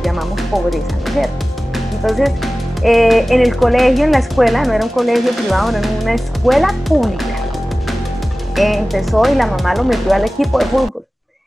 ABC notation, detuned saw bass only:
X:1
M:4/4
L:1/8
Q:1/4=176
K:Fm
V:1 name="Detuned saw bass" clef=bass
F,,,3 F,,,4- F,,, | z F,,,3 F,,,4 | F,,,3 F,,,4- F,,, | z F,,,3 z4 |
F,,,3 F,,,4- F,,, | z4 F,,,4 | F,,,3 F,,,4- F,,, | z8 |]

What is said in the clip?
llamamos pobreza, ¿no es cierto? Entonces, eh, en el colegio, en la escuela, no era un colegio privado, era una escuela pública. Eh, empezó y la mamá lo metió al equipo de fútbol.